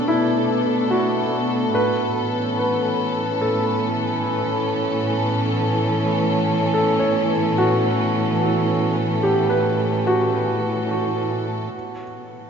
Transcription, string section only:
0, 0, Header, 1, 2, 480
1, 0, Start_track
1, 0, Tempo, 833333
1, 1001, Time_signature, 3, 2, 24, 8
1, 7196, End_track
2, 0, Start_track
2, 0, Title_t, "String section"
2, 0, Program_c, 0, 48
2, 0, Note_on_c, 0, 47, 77
2, 0, Note_on_c, 0, 57, 82
2, 0, Note_on_c, 0, 62, 85
2, 0, Note_on_c, 0, 69, 67
2, 995, Note_on_c, 0, 45, 74
2, 1001, Note_off_c, 0, 57, 0
2, 1006, Note_off_c, 0, 47, 0
2, 1008, Note_off_c, 0, 62, 0
2, 1243, Note_on_c, 0, 52, 70
2, 1323, Note_on_c, 0, 61, 70
2, 6754, Note_on_c, 0, 47, 70
2, 6758, Note_off_c, 0, 45, 0
2, 6762, Note_off_c, 0, 52, 0
2, 6762, Note_off_c, 0, 61, 0
2, 7072, Note_on_c, 0, 54, 63
2, 7196, Note_off_c, 0, 47, 0
2, 7196, Note_off_c, 0, 54, 0
2, 7196, Note_off_c, 0, 69, 0
2, 7196, End_track
0, 0, End_of_file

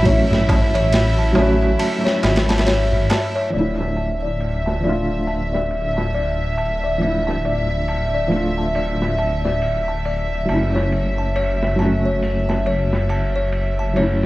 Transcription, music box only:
0, 0, Header, 1, 2, 480
1, 0, Start_track
1, 0, Tempo, 869565
1, 30, Time_signature, 4, 2, 24, 8
1, 7870, End_track
2, 0, Start_track
2, 0, Title_t, "Music box"
2, 0, Program_c, 0, 10
2, 31, Note_on_c, 0, 73, 82
2, 261, Note_off_c, 0, 73, 0
2, 274, Note_on_c, 0, 81, 72
2, 401, Note_off_c, 0, 81, 0
2, 413, Note_on_c, 0, 73, 81
2, 505, Note_off_c, 0, 73, 0
2, 655, Note_on_c, 0, 81, 85
2, 746, Note_off_c, 0, 81, 0
2, 750, Note_on_c, 0, 73, 73
2, 981, Note_off_c, 0, 73, 0
2, 990, Note_on_c, 0, 81, 78
2, 1119, Note_off_c, 0, 81, 0
2, 1134, Note_on_c, 0, 73, 77
2, 1226, Note_off_c, 0, 73, 0
2, 1374, Note_on_c, 0, 81, 76
2, 1466, Note_off_c, 0, 81, 0
2, 1470, Note_on_c, 0, 73, 83
2, 1700, Note_off_c, 0, 73, 0
2, 1712, Note_on_c, 0, 81, 73
2, 1840, Note_off_c, 0, 81, 0
2, 1852, Note_on_c, 0, 73, 81
2, 1945, Note_off_c, 0, 73, 0
2, 1947, Note_on_c, 0, 74, 69
2, 2179, Note_off_c, 0, 74, 0
2, 2190, Note_on_c, 0, 81, 62
2, 2319, Note_off_c, 0, 81, 0
2, 2333, Note_on_c, 0, 74, 64
2, 2425, Note_off_c, 0, 74, 0
2, 2573, Note_on_c, 0, 81, 68
2, 2665, Note_off_c, 0, 81, 0
2, 2671, Note_on_c, 0, 74, 59
2, 2901, Note_off_c, 0, 74, 0
2, 2911, Note_on_c, 0, 81, 62
2, 3039, Note_off_c, 0, 81, 0
2, 3054, Note_on_c, 0, 74, 60
2, 3146, Note_off_c, 0, 74, 0
2, 3294, Note_on_c, 0, 81, 62
2, 3386, Note_off_c, 0, 81, 0
2, 3391, Note_on_c, 0, 74, 68
2, 3621, Note_off_c, 0, 74, 0
2, 3628, Note_on_c, 0, 81, 59
2, 3758, Note_off_c, 0, 81, 0
2, 3773, Note_on_c, 0, 74, 70
2, 3865, Note_off_c, 0, 74, 0
2, 4012, Note_on_c, 0, 81, 63
2, 4105, Note_off_c, 0, 81, 0
2, 4112, Note_on_c, 0, 74, 65
2, 4341, Note_off_c, 0, 74, 0
2, 4352, Note_on_c, 0, 81, 65
2, 4480, Note_off_c, 0, 81, 0
2, 4495, Note_on_c, 0, 74, 70
2, 4586, Note_off_c, 0, 74, 0
2, 4735, Note_on_c, 0, 81, 72
2, 4826, Note_off_c, 0, 81, 0
2, 4833, Note_on_c, 0, 74, 70
2, 5062, Note_off_c, 0, 74, 0
2, 5072, Note_on_c, 0, 81, 70
2, 5200, Note_off_c, 0, 81, 0
2, 5215, Note_on_c, 0, 74, 66
2, 5306, Note_off_c, 0, 74, 0
2, 5454, Note_on_c, 0, 81, 65
2, 5546, Note_off_c, 0, 81, 0
2, 5551, Note_on_c, 0, 74, 65
2, 5781, Note_off_c, 0, 74, 0
2, 5792, Note_on_c, 0, 81, 69
2, 5920, Note_off_c, 0, 81, 0
2, 5933, Note_on_c, 0, 73, 62
2, 6025, Note_off_c, 0, 73, 0
2, 6173, Note_on_c, 0, 81, 67
2, 6265, Note_off_c, 0, 81, 0
2, 6270, Note_on_c, 0, 73, 70
2, 6501, Note_off_c, 0, 73, 0
2, 6509, Note_on_c, 0, 81, 65
2, 6638, Note_off_c, 0, 81, 0
2, 6655, Note_on_c, 0, 73, 67
2, 6746, Note_off_c, 0, 73, 0
2, 6894, Note_on_c, 0, 81, 64
2, 6986, Note_off_c, 0, 81, 0
2, 6992, Note_on_c, 0, 73, 72
2, 7221, Note_off_c, 0, 73, 0
2, 7231, Note_on_c, 0, 81, 77
2, 7359, Note_off_c, 0, 81, 0
2, 7374, Note_on_c, 0, 73, 68
2, 7466, Note_off_c, 0, 73, 0
2, 7614, Note_on_c, 0, 81, 69
2, 7706, Note_off_c, 0, 81, 0
2, 7711, Note_on_c, 0, 73, 70
2, 7870, Note_off_c, 0, 73, 0
2, 7870, End_track
0, 0, End_of_file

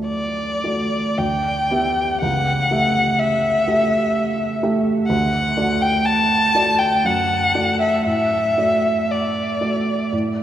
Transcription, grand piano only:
0, 0, Header, 1, 2, 480
1, 0, Start_track
1, 0, Key_signature, 2, "major"
1, 0, Tempo, 1092896
1, 525, Tempo, 1032702
1, 1005, Time_signature, 3, 2, 24, 8
1, 1005, Tempo, 963082
1, 3405, Tempo, 1029160
1, 4982, End_track
2, 0, Start_track
2, 0, Title_t, "Grand piano"
2, 0, Program_c, 0, 0
2, 0, Control_c, 0, 64, 127
2, 0, Note_on_c, 0, 38, 38
2, 0, Note_on_c, 0, 57, 25
2, 0, Note_on_c, 0, 66, 23
2, 0, Note_on_c, 0, 74, 26
2, 265, Note_off_c, 0, 57, 0
2, 265, Note_off_c, 0, 66, 0
2, 266, Note_off_c, 0, 74, 0
2, 281, Note_on_c, 0, 57, 25
2, 283, Note_on_c, 0, 66, 24
2, 286, Note_on_c, 0, 74, 25
2, 506, Note_off_c, 0, 57, 0
2, 508, Note_off_c, 0, 66, 0
2, 509, Note_off_c, 0, 74, 0
2, 518, Note_off_c, 0, 38, 0
2, 518, Note_on_c, 0, 38, 37
2, 533, Control_c, 0, 64, 0
2, 616, Control_c, 0, 64, 127
2, 758, Note_off_c, 0, 38, 0
2, 764, Note_on_c, 0, 59, 29
2, 768, Note_on_c, 0, 67, 32
2, 771, Note_on_c, 0, 76, 30
2, 984, Note_off_c, 0, 59, 0
2, 985, Note_off_c, 0, 67, 0
2, 987, Note_off_c, 0, 76, 0
2, 1002, Note_on_c, 0, 37, 44
2, 1013, Control_c, 0, 64, 0
2, 1100, Control_c, 0, 64, 127
2, 1242, Note_off_c, 0, 37, 0
2, 1245, Note_on_c, 0, 57, 29
2, 1249, Note_on_c, 0, 67, 28
2, 1251, Note_on_c, 0, 76, 34
2, 1706, Note_off_c, 0, 57, 0
2, 1707, Note_off_c, 0, 67, 0
2, 1709, Note_off_c, 0, 76, 0
2, 1727, Note_on_c, 0, 57, 30
2, 1728, Note_on_c, 0, 67, 31
2, 1732, Note_on_c, 0, 76, 32
2, 2181, Note_off_c, 0, 57, 0
2, 2182, Note_off_c, 0, 67, 0
2, 2184, Note_off_c, 0, 76, 0
2, 2202, Note_on_c, 0, 57, 38
2, 2203, Note_on_c, 0, 67, 35
2, 2205, Note_on_c, 0, 76, 40
2, 2417, Note_off_c, 0, 57, 0
2, 2417, Note_off_c, 0, 67, 0
2, 2418, Note_off_c, 0, 76, 0
2, 2434, Note_on_c, 0, 38, 52
2, 2446, Control_c, 0, 64, 0
2, 2529, Control_c, 0, 64, 127
2, 2666, Note_off_c, 0, 38, 0
2, 2671, Note_on_c, 0, 66, 33
2, 2672, Note_on_c, 0, 57, 36
2, 2674, Note_on_c, 0, 74, 35
2, 3137, Note_off_c, 0, 57, 0
2, 3137, Note_off_c, 0, 66, 0
2, 3138, Note_off_c, 0, 74, 0
2, 3158, Note_on_c, 0, 57, 34
2, 3159, Note_on_c, 0, 66, 30
2, 3163, Note_on_c, 0, 74, 38
2, 3384, Note_off_c, 0, 57, 0
2, 3385, Note_off_c, 0, 66, 0
2, 3387, Note_off_c, 0, 74, 0
2, 3404, Note_on_c, 0, 42, 45
2, 3412, Control_c, 0, 64, 0
2, 3486, Control_c, 0, 64, 127
2, 3633, Note_off_c, 0, 42, 0
2, 3641, Note_on_c, 0, 57, 32
2, 3641, Note_on_c, 0, 66, 32
2, 3642, Note_on_c, 0, 74, 34
2, 3861, Note_off_c, 0, 66, 0
2, 3862, Note_off_c, 0, 57, 0
2, 3862, Note_off_c, 0, 74, 0
2, 3880, Note_on_c, 0, 45, 38
2, 3887, Control_c, 0, 64, 0
2, 3955, Control_c, 0, 64, 127
2, 4114, Note_off_c, 0, 45, 0
2, 4121, Note_on_c, 0, 57, 26
2, 4125, Note_on_c, 0, 66, 27
2, 4125, Note_on_c, 0, 74, 31
2, 4583, Note_off_c, 0, 57, 0
2, 4584, Note_off_c, 0, 74, 0
2, 4585, Note_off_c, 0, 66, 0
2, 4602, Note_on_c, 0, 57, 27
2, 4604, Note_on_c, 0, 66, 23
2, 4606, Note_on_c, 0, 74, 29
2, 4824, Note_off_c, 0, 57, 0
2, 4825, Note_off_c, 0, 66, 0
2, 4827, Note_off_c, 0, 74, 0
2, 4843, Note_on_c, 0, 45, 37
2, 4852, Control_c, 0, 64, 0
2, 4928, Control_c, 0, 64, 127
2, 4982, Note_off_c, 0, 45, 0
2, 4982, End_track
0, 0, End_of_file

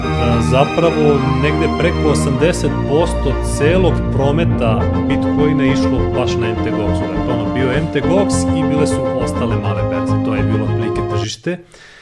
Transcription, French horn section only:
0, 0, Header, 1, 2, 480
1, 0, Start_track
1, 0, Tempo, 596421
1, 17, Time_signature, 4, 2, 24, 8
1, 3857, Tempo, 586510
1, 9137, End_track
2, 0, Start_track
2, 0, Title_t, "French horn section"
2, 0, Program_c, 0, 60
2, 19, Note_on_c, 0, 67, 59
2, 21, Note_on_c, 0, 58, 56
2, 1890, Note_off_c, 0, 67, 0
2, 1891, Note_off_c, 0, 58, 0
2, 1918, Note_on_c, 0, 62, 43
2, 1921, Note_on_c, 0, 65, 45
2, 3498, Note_off_c, 0, 62, 0
2, 3498, Note_off_c, 0, 65, 0
2, 3635, Note_on_c, 0, 62, 55
2, 3738, Note_off_c, 0, 62, 0
2, 3756, Note_on_c, 0, 58, 62
2, 3857, Note_on_c, 0, 60, 81
2, 3864, Note_off_c, 0, 58, 0
2, 4822, Note_off_c, 0, 60, 0
2, 4828, Note_on_c, 0, 65, 69
2, 5307, Note_off_c, 0, 65, 0
2, 5309, Note_on_c, 0, 63, 76
2, 5778, Note_off_c, 0, 63, 0
2, 5783, Note_on_c, 0, 62, 70
2, 6488, Note_off_c, 0, 62, 0
2, 6502, Note_on_c, 0, 60, 79
2, 7460, Note_off_c, 0, 60, 0
2, 7464, Note_on_c, 0, 62, 67
2, 7582, Note_off_c, 0, 62, 0
2, 7600, Note_on_c, 0, 58, 64
2, 7710, Note_off_c, 0, 58, 0
2, 7715, Note_on_c, 0, 60, 61
2, 8666, Note_off_c, 0, 60, 0
2, 8671, Note_on_c, 0, 65, 75
2, 9132, Note_off_c, 0, 65, 0
2, 9137, End_track
0, 0, End_of_file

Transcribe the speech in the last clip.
Zapravo negde preko 80% celog prometa Bitcoina išlo baš na MTGOX-u. Dakle, ono, bio je MTGOX i bile su ostale male berze. To je bilo otprilike tržište.